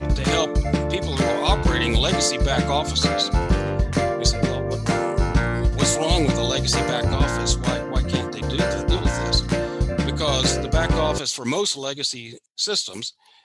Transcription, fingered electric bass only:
0.18 C2
0.55 D2
0.64 D2
1.02 D#2
1.48 D2
1.57 C#2
1.65 D2
2.03 C2
2.41 D2
2.49 D2
2.87 D#2
3.33 D2
3.42 F#1
3.50 G1
3.88 F1
4.26 G1
4.34 G1
4.72 A1
5.18 G1
5.27 A1
5.35 A#1
5.73 A1
6.10 A#1
6.19 A#1
6.58 C2
7.03 A#1
7.12 A1
7.20 A#1
7.95 C2
8.04 F2
8.41 D2
8.50 C2
8.88 A1
9.05 A#1
9.81 C2
9.88 F2
9.97 D2
10.27 C2
10.73 A#1
10.90 B1

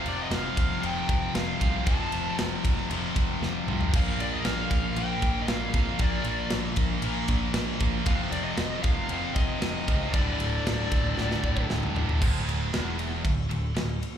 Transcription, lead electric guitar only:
0.09 D5
0.23 D#5
0.35 F5
0.86 G5
1.36 F5
1.88 A5
3.96 F5
4.21 D5
4.33 D#5
4.45 F5
4.97 G5
5.42 D#5
5.48 F5
6.02 D5
8.06 F5
8.32 D5
8.44 D#5
8.83 F5
9.35 D#5
10.13 D5

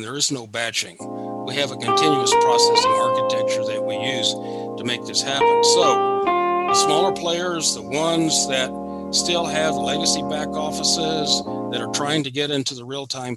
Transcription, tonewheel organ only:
0.99 A#2 G#3 C4 D4 F4
6.22 D#2 G3 A#3 C#4 F4
11.45 A#2 G#3 C4 D4 F4

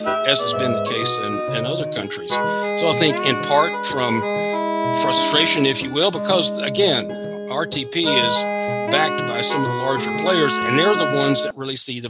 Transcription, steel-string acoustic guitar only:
0.07 E2 G#4
0.39 B3
0.54 G#2
0.86 A2
1.01 B2 F#4
1.32 D#4
1.48 C#3
1.80 D#3
1.97 E2 G#4
2.30 G#3
2.44 E3
2.92 B2
3.25 D4
3.40 E3
3.89 E2 G#4
4.21 G#3
4.36 E3
4.84 B2
5.17 D4
5.33 E3
5.81 E2 D4
6.14 G#3
6.30 E3
6.76 B2
7.09 G#4
7.24 E3
7.72 E2 G#4
8.03 G#3
8.21 E3
8.67 B2
9.01 D4
9.18 E3
9.65 B2 F#4
9.97 A3
10.14 D#3
10.61 F#2
10.94 D#4
11.09 D#3

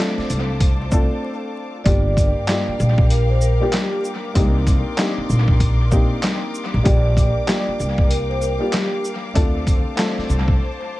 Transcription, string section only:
Already playing: C5 F5 A5 D6
1.85 A#4 F5 G5 D6
4.36 D5 C6
6.85 F5 G5
9.34 C5 A5

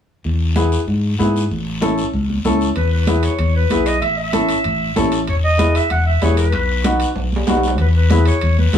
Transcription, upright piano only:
0.56 B3 E4 G#4
1.19 B3 E4 G#4
1.81 C#4 E4 A4
2.45 C#4 E4 A4
3.07 B3 E4 G#4
3.71 B3 E4 G#4
4.32 C#4 E4 A4
4.96 C#4 E4 A4
5.58 B3 E4 G#4
6.21 B3 E4 G#4
6.85 B3 D#4 F#4
7.48 B3 D#4 F#4
8.11 B3 E4 G#4
8.74 B3 E4 G#4

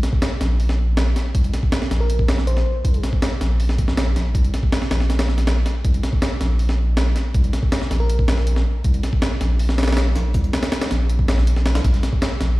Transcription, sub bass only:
0.41 A#1
1.35 C2
1.91 A#1
2.85 C2
3.41 A#1
4.16 A#1
4.35 C2
4.91 A#1
5.85 C2
6.41 A#1
7.34 C2
7.91 A#1
8.85 C2
9.41 A#1
10.16 A#1
10.35 C2
10.91 A#1
11.75 C2
11.85 C2
12.41 A#1

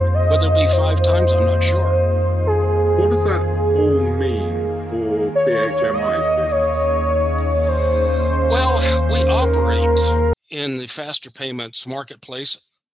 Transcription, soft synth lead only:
Already playing: C5
0.14 D#5
0.72 C5
2.47 G#4
5.35 C#5
5.94 D#5
6.52 C#5
7.68 C5
9.41 A#4

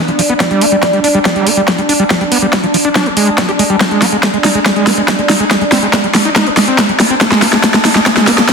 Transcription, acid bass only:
0.08 F3
0.19 F3
0.29 B3
0.40 G3
0.51 G3
0.61 B3
0.72 G3
0.83 G3
0.93 G3
1.04 D4
1.15 G3
1.25 G3
1.36 G3
1.47 B3
1.57 G3
1.68 G3
1.78 G3
1.89 D4
2.00 G3
2.10 G3
2.21 G3
2.32 B3
2.42 G3
2.53 G3
2.64 F3
2.74 F3
2.85 D4
2.95 D4
3.06 F3
3.17 G#3
3.27 G3
3.38 G3
3.49 G4
3.59 G#3
3.70 G3
3.81 G#3
3.91 G#3
4.02 C4
4.12 G#3
4.23 G#3
4.34 G#3
4.44 D#4
4.55 G#3
4.66 G#3
4.76 G#3
4.87 C4
4.98 G#3
5.08 G#3
5.19 G#3
5.30 D#4
5.40 G#3
5.51 G#3
5.61 G#3
5.72 C4
5.83 G#3
5.93 G#3
6.04 G3
6.15 G3
6.25 D#4
6.36 D#4
6.47 G3
6.57 G#3
6.68 C4
6.78 G#3
6.89 G3
7.00 G3
7.10 C4
7.21 G#3
7.32 G#3
7.42 C4
7.53 G#3
7.64 G#3
7.74 G#3
7.85 D#4
7.95 G#3
8.06 G#3
8.17 G#3
8.27 C4
8.38 G#3
8.49 G#3

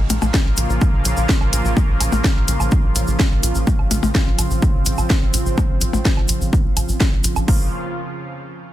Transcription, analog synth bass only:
0.10 A#1
0.22 A#1
0.46 A#1
0.58 A#1
0.70 A#1
0.93 A#1
1.05 A#1
1.17 A#1
1.41 A#1
1.53 A#1
1.65 A#1
1.89 A#1
2.01 A#1
2.12 A#1
2.36 A#1
2.48 A#1
2.60 A#1
2.84 A#1
2.96 A#1
3.08 A#1
3.31 A#1
3.43 A#1
3.55 A#1
3.79 A#1
3.91 A#1
4.03 A#1
4.27 A#1
4.39 A#1
4.51 A#1
4.74 A#1
4.86 A#1
4.98 A#1
5.22 A#1
5.34 A#1
5.46 A#1
5.70 A#1
5.82 A#1
5.93 A#1
6.17 A#1
6.29 A#1
6.41 A#1
6.65 A#1
6.77 A#1
6.89 A#1
7.12 A#1
7.24 A#1
7.36 A#1
7.48 A#1

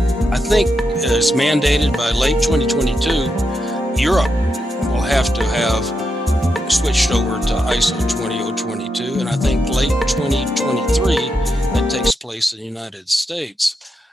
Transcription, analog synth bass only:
Already playing: A#1
0.21 F1
0.49 F1
0.79 F1
1.65 A#1
1.82 C2
2.10 F1
2.81 D#1
3.09 D#1
4.13 A#1
4.42 D#2
4.83 A#1
5.12 A#1
5.41 A#1
6.27 D2
6.44 F2
6.72 A#1
7.42 D#1
7.71 D#1
9.44 F1
9.73 F1
10.02 F1
10.88 A#1
11.05 C2
11.33 F1
12.04 D#1

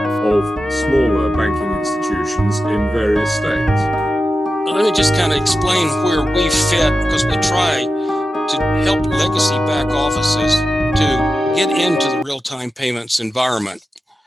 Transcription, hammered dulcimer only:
Already playing: D#4
0.05 F#4
0.57 D#4
0.83 D#4
1.34 F#4
1.60 D#4
1.86 F#4
2.38 D#4
2.64 D#4
3.16 D#4
3.67 G4
3.93 D#4
4.46 G4
4.71 D#4
4.97 D#4
5.49 F#4
5.75 D#4
6.27 F#4
6.53 D#4
6.79 D#4
7.31 G4
7.56 D#4
8.09 G4
8.35 D#4
8.60 D#4
9.12 F#4
9.38 D#4
9.90 F#4
10.15 D#4
10.42 D#4
10.93 G4
11.19 D#4
11.71 G4
11.97 D#4

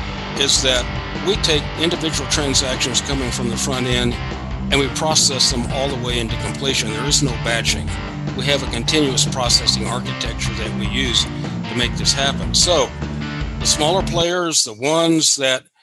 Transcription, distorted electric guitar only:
Already playing: G2 D3 G3 D4
0.16 G2 D3 G3
0.36 G2 D3 G3
0.56 G2 D3 G3
0.76 G2 D3 G3
0.95 G2 D3 G3
1.15 G2 D3 G3
1.35 G2 D3 G3
1.55 G2 D3 G3
1.75 G2 D3 G3
1.95 G2 D3 G3
2.14 G2 D3 G3
2.34 G2 D3 G3
2.54 G2 D3 G3
2.74 G2 D3 G3
2.93 G2 D3 G3
3.12 C3 G3 C4
3.33 C3 G3
3.53 C3 G3
3.72 C3 G3 C4
3.92 C3 G3
4.11 C3 G3 C4
4.32 C3 G3
4.51 C3 G3
4.71 A#2 F3 A#3
4.92 A#2 F3
5.11 A#2 F3
5.31 A#2 F3 A#3
5.51 A#2 F3
5.70 A#2 F3 A#3
5.90 A#2 F3
6.10 A#2 F3
6.28 D3 A3 D4
6.49 D3 A3
6.69 D3 A3
6.89 D3 A3 D4
7.09 D3 A3
7.28 D3 A3 D4
7.49 D3 A3
7.69 D3 A3
7.88 G2 D3 G3
8.08 G2 D3
8.29 G2 D3
8.48 G2 D3 G3
8.67 G2 D3
8.87 G2 D3 G3
9.06 G2 D3
9.27 G2 D3
9.47 C3 G3 C4
9.67 C3 G3
9.86 C3 G3
10.05 C3 G3 C4
10.25 C3 G3
10.45 C3 G3 C4
10.65 C3 G3
10.85 C3 G3
11.05 A#2 F3 A#3
11.25 A#2 F3
11.44 A#2 F3
11.64 A#2 F3 A#3
11.83 A#2 F3
12.03 A#2 F3 A#3
12.23 A#2 F3
12.43 A#2 F3
12.62 D3 A3 D4
12.82 D3 A3
13.02 D3 A3
13.21 D3 A3 D4
13.41 D3 A3
13.61 D3 A3 D4
13.80 D3 A3
14.00 D3 A3

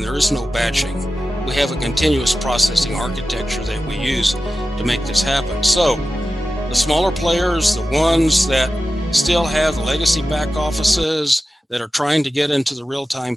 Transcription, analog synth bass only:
Already playing: F#1
1.76 F#1
1.99 C#2
2.23 E1
3.63 G#1
3.87 D#1
4.10 F#1
5.51 G#1
5.74 D#1
5.98 F#1
7.15 F#1
7.39 A1
9.26 A1
9.50 E1
9.73 A1

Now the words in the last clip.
There is no batching. We have a continuous processing architecture that we use to make this happen. So, the smaller players, the ones that still have the legacy back offices that are trying to get into the real time